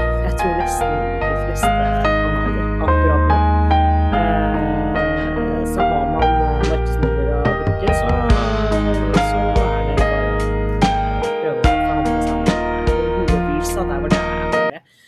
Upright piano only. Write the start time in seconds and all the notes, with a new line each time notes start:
Already playing: D#3 A#3 F4 A#4
0.00 D#5
0.39 F4 G#5
0.60 G5
0.81 A#4 F5
1.21 D#5
1.63 G#3
2.05 D#4
2.46 G#3
2.88 D#4
3.29 G#3
3.70 D#4
4.12 G#3
4.54 D#4
4.94 D#3
5.36 A#3
5.78 G4
6.19 A#4
6.61 G4
7.03 A#4
7.45 G4 D#5
7.87 A#4 G5
8.29 G#3
8.71 D#4
9.13 G#4
9.55 A#4
9.97 G#4
11.22 A#4
11.64 D#3
12.05 A#3
12.47 F4
12.87 A#4
13.28 F4
14.52 A#4